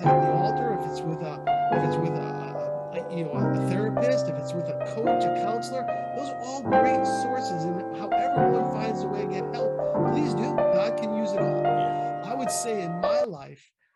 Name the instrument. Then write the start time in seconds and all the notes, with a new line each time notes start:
grand piano
0.04 D2 D3 C4 F4 G#4 G5
0.08 C5
1.47 F5
1.70 G2 D3 B3 F4 G#4 B4 G#5
2.55 D5
2.96 B4
3.33 C3 G3
3.39 C4 D#4
3.44 A#4
3.97 D5
4.80 D#5
5.02 A#3 D#4 F4 C5
5.07 A#4 F5
5.88 D#5
6.65 A2 G3
6.70 C4 D#4 C5 G5
6.76 A4
8.12 F5
8.36 D2 D3 F#3 A#3 C4 F#4 C5 F#5
9.18 G#4
9.39 A#4
9.59 C5
9.79 D5
9.94 G2 D3
9.99 F3 A#3
10.05 G4
10.58 D5
11.37 D3 G3 F4 D#5
11.65 A#4 F5
12.46 D#5
13.03 D5